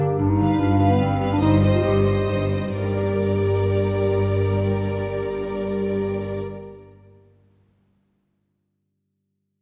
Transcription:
Already playing: G2 A#3 D4 G4
0.00 D3 A#3
0.19 G1 G2 D4
0.29 D#4
0.39 D3 G3 B4 F5
0.59 G1 G2 D4 F4
0.79 G3 B4 F5
0.90 B3
1.00 G1 G2 C4 F4
1.20 G3 B3 B4 F5
1.33 D4
1.40 G1 G2 G3 D#4 C5 D#5
1.61 G3 C5 D#5
1.74 F4
1.83 G1 G2 D#4 G4
2.04 G3 C5 D#5
2.29 G1 G2 D#4
2.52 G3 C4 C5 D#5
2.76 G1 G2 G3 G4 A#4 D5
2.83 G3
2.91 A#3
2.97 D4
3.04 G4
3.12 D5

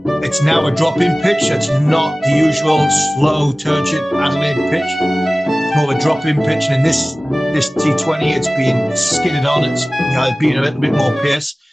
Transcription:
0.04 D2 D3 F#3 A3 F#4 D5
0.30 C#5
0.51 A1 A2 D3 F#3 A3 F#4 D5
0.75 E5
0.95 D2 D3 F#3 A3 F#4 F#5
1.00 F#5
1.20 E5
1.41 A1 A2 D3 F#3 A3 F#4
1.66 D5
1.86 G1 G2 D3 G3 B3 G4 F#5
2.22 E5
2.31 D2 D3 G3 B3 G4
2.55 E5
2.66 G5
2.76 G1 G2 D3 G3 B3 G4
3.21 D2 D3 G3 B3 G4
3.66 F#2 F#3 A3 D4 A4 D5
3.90 C#5
4.11 F#2 F#3 A3 D4 A4 D5
4.34 E5
4.56 F#2 F#3 A3 D4 A4
4.79 F#5
5.00 F#2 F#3 A3 D4 A4
5.25 E5
5.46 A1 A2 E3 A3 C#4 A4 A5
5.71 G5
5.91 E1 E2 E3 A3 C#4 A4 F#5
6.04 E5
6.14 F#5
6.18 F#5
6.37 A1 A2 E3 A3 C#4 A4 E5
6.84 E1 E2 E3 A3 C#4 A4
7.13 B1
7.18 C2
7.24 C#2
7.30 D2 D3 F#3 A3 D4 A4 D5
7.54 C#5
7.76 A1 A2 F#3 A3 D4 A4 D5
7.98 E5
8.21 D2 D3 F#3 A3 D4 A4 F#5
8.44 E5
8.66 A1 A2 F#3 A3 D4 A4
8.89 D5
9.11 E2 E3 B3 D4 G#4 F#5
9.46 E5
9.56 B1 B2 E3 B3 D4 G#4
9.79 E5
9.91 G#5
9.99 E2 E3 B3 D4 G#4
10.44 B1 B2 E3 B3 D4 G#4
10.74 F#1
10.79 G1
10.84 G#1
10.90 A1 A2 E3 A3 D4 G4 D5
11.14 C#5

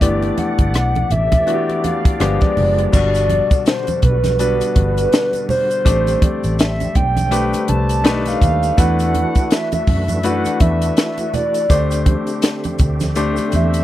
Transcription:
Already playing: E3 A3 G4 D5
0.00 G1 E3 A3 B3 D4 G4 D5, kick, closed hi-hat, muted conga
0.23 closed hi-hat, muted conga
0.38 F#5, closed hi-hat, high conga
0.58 G1, kick, closed hi-hat
0.74 B1, cross-stick, closed hi-hat, muted conga
0.95 closed hi-hat, muted conga, high conga
1.10 A1 E5, closed hi-hat, low conga
1.32 kick, cross-stick, closed hi-hat, high conga, low conga
1.46 E3 A3 B3 D4 F#4, closed hi-hat, muted conga
1.54 G4
1.69 closed hi-hat, muted conga
1.84 F5, closed hi-hat, high conga
2.05 kick, closed hi-hat
2.19 G1 F3 G#3 B3 D4 F4 G4, cross-stick, closed hi-hat
2.41 D5, kick, cross-stick, closed hi-hat, high conga
2.57 F#1, open hi-hat, low conga
2.78 closed hi-hat
2.92 G1 B2 D3 G3 D4 F#4 D5, kick, crash, muted conga, shaker
3.15 closed hi-hat, shaker
3.30 closed hi-hat, high conga
3.51 kick, closed hi-hat, shaker
3.66 C5, snare, closed hi-hat, shaker
3.87 closed hi-hat, muted conga, high conga, shaker
4.02 B1 B4, kick, closed hi-hat, low conga
4.24 snare, closed hi-hat, high conga, shaker
4.39 G3 B3 D4 F#4 B4, closed hi-hat, muted conga, shaker
4.61 closed hi-hat, shaker
4.76 G1, kick, closed hi-hat, high conga
4.98 closed hi-hat, shaker
5.12 snare, closed hi-hat, shaker
5.33 closed hi-hat, muted conga, shaker
5.49 C5, open hi-hat, low conga, shaker
5.71 closed hi-hat, shaker
5.85 A1 A3 C4 D4 G4 C5, kick, closed hi-hat, muted conga, shaker
6.07 closed hi-hat, muted conga, shaker
6.22 D5, kick, closed hi-hat, high conga
6.44 A1, closed hi-hat, shaker
6.59 E5, snare, closed hi-hat, muted conga, shaker
6.80 closed hi-hat, high conga, shaker
6.95 B1 G5, kick, closed hi-hat, low conga
7.17 closed hi-hat, high conga, shaker
7.31 A3 C4 D4 G4 B4, closed hi-hat, muted conga, shaker
7.53 closed hi-hat, muted conga, shaker
7.68 C2 A5, closed hi-hat, high conga
7.89 closed hi-hat, shaker
8.04 B1 D#3 A3 D4 D#4 G4 B4, snare, closed hi-hat, muted conga, shaker
8.25 F5, snare, closed hi-hat, muted conga, shaker
8.41 D#2, kick, closed hi-hat, low conga, shaker
8.63 closed hi-hat, shaker
8.77 E2 E3 A3 D4 E4 F#4 B4 F#5, kick, closed hi-hat, muted conga, shaker
8.99 closed hi-hat, muted conga, shaker
9.14 closed hi-hat, high conga
9.35 kick, closed hi-hat, shaker
9.51 E5, snare, closed hi-hat, shaker
9.72 E5, closed hi-hat, muted conga, high conga, shaker
9.87 F#2, kick, open hi-hat, low conga
10.08 closed hi-hat, high conga, shaker
10.23 A3 D4 E4 F#4 B4 F#5, closed hi-hat, muted conga, shaker
10.45 closed hi-hat, muted conga, shaker
10.60 E2 E5, kick, closed hi-hat, high conga
10.82 closed hi-hat, shaker
10.97 snare, closed hi-hat, shaker
11.17 closed hi-hat, muted conga, shaker
11.34 D5, closed hi-hat, low conga, shaker
11.54 closed hi-hat, shaker
11.69 D2 D3 A3 C4 D4 G4 C5, kick, closed hi-hat, muted conga, shaker
11.91 closed hi-hat, shaker
12.06 kick, closed hi-hat, high conga
12.27 closed hi-hat, shaker
12.42 snare, closed hi-hat, shaker
12.64 closed hi-hat, high conga, shaker
12.79 D2, kick, closed hi-hat, low conga, shaker
13.00 snare, closed hi-hat, high conga, shaker
13.15 A3 C4 D4 G4 C5, closed hi-hat, muted conga, shaker
13.37 closed hi-hat, muted conga, shaker
13.52 E2 E5, closed hi-hat, high conga, shaker
13.74 closed hi-hat, shaker

